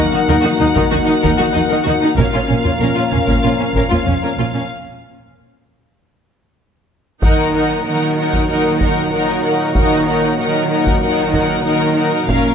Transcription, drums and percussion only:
0.76 taiko
1.24 taiko
2.18 taiko
2.65 taiko low-mid
3.12 taiko low-mid
3.28 taiko
3.75 taiko
3.91 taiko low-mid
4.07 taiko low-mid
7.23 taiko
8.33 taiko
8.81 taiko
9.75 taiko
10.86 taiko
11.34 taiko
12.28 taiko

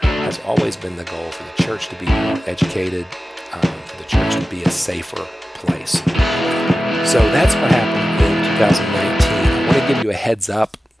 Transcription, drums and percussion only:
0.04 kick, ride
0.31 snare, ride
0.57 snare, ride
0.82 ride
1.07 ride
1.32 ride
1.59 snare, ride
1.84 ride
2.09 kick, ride
2.36 ride
2.61 snare, ride
2.86 ride
3.12 ride
3.37 ride
3.62 snare, ride
3.89 ride
4.14 kick, ride
4.41 snare, ride
4.65 snare, ride
4.91 ride
5.16 ride
5.42 ride
5.67 snare, ride
5.94 snare
6.06 snare
6.19 kick, crash
6.44 crash
6.69 snare, crash
6.94 crash
7.19 kick, crash
7.44 kick, crash
7.70 snare, crash
7.95 crash
8.19 kick, crash
8.44 crash
8.69 snare, crash
8.95 snare, crash
9.19 kick, crash
9.45 kick, crash
9.70 snare, crash
9.95 crash

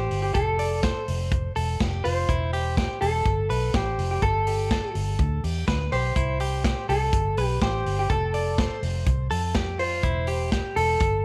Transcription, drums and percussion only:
0.11 open hi-hat
0.35 kick, closed hi-hat
0.59 open hi-hat
0.83 kick, snare, closed hi-hat
1.08 open hi-hat
1.32 kick, closed hi-hat
1.56 open hi-hat
1.80 kick, snare, closed hi-hat
2.05 open hi-hat
2.29 kick, closed hi-hat
2.53 open hi-hat
2.77 kick, snare, closed hi-hat
3.02 open hi-hat
3.26 kick, closed hi-hat
3.50 open hi-hat
3.74 kick, snare, closed hi-hat
3.99 open hi-hat
4.22 kick, closed hi-hat
4.47 open hi-hat
4.71 kick, snare, closed hi-hat
4.95 open hi-hat
5.19 kick, closed hi-hat
5.44 open hi-hat
5.68 kick, snare, closed hi-hat
5.92 open hi-hat
6.16 kick, closed hi-hat
6.40 open hi-hat
6.64 kick, snare, closed hi-hat
6.89 open hi-hat
7.13 kick, closed hi-hat
7.37 open hi-hat
7.62 kick, snare, closed hi-hat
7.86 open hi-hat
8.10 kick, closed hi-hat
8.34 open hi-hat
8.58 kick, snare, closed hi-hat
8.83 open hi-hat
9.06 kick, closed hi-hat
9.31 open hi-hat
9.54 kick, snare, closed hi-hat
9.79 open hi-hat
10.03 kick, closed hi-hat
10.27 open hi-hat
10.52 kick, snare, closed hi-hat
10.76 open hi-hat
11.00 kick, closed hi-hat

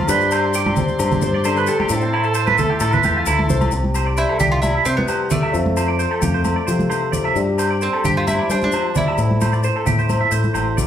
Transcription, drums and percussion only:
0.08 maracas
0.21 maracas
0.31 low agogo, maracas
0.54 maracas
0.66 high conga, low agogo
0.76 low conga, maracas
0.88 maracas
0.99 low agogo, maracas
1.11 low conga, maracas
1.22 high conga, maracas
1.44 low agogo, maracas
1.56 maracas
1.67 maracas
1.80 high conga, low agogo
1.89 maracas
2.01 maracas
2.13 low agogo
2.23 maracas
2.34 maracas
2.47 high conga, low agogo, maracas
2.58 low conga, maracas
2.80 low agogo, maracas
2.92 low conga, maracas
3.03 high conga, maracas
3.26 low agogo, maracas
3.39 high conga
3.49 low conga, maracas
3.61 high conga, low agogo, maracas
3.71 maracas
3.84 high conga
3.95 low agogo, maracas
4.17 maracas
4.29 low agogo
4.40 low conga, maracas
4.62 high conga, low agogo, maracas
4.85 maracas
4.98 high conga
5.08 low agogo, maracas
5.30 low conga, maracas
5.43 low agogo
5.54 maracas
5.66 high conga
5.77 low agogo, maracas
5.99 maracas
6.11 low agogo
6.22 low conga, maracas
6.45 high conga, low agogo, maracas
6.68 maracas
6.79 high conga, maracas
6.90 low agogo, maracas
7.13 low conga, maracas
7.24 low agogo
7.36 maracas
7.58 low agogo, maracas
7.81 maracas
7.93 low agogo
8.04 low conga, maracas
8.27 high conga, low agogo, maracas
8.50 maracas
8.62 high conga, maracas
8.72 low agogo, maracas
8.95 low conga, maracas
9.08 low agogo
9.18 maracas
9.31 high conga
9.41 high conga, low agogo, maracas
9.53 maracas
9.63 maracas
9.76 low agogo
9.86 low conga, maracas
9.99 maracas
10.09 high conga, low agogo, maracas
10.31 maracas
10.44 high conga, maracas
10.55 low agogo, maracas
10.78 low conga, maracas

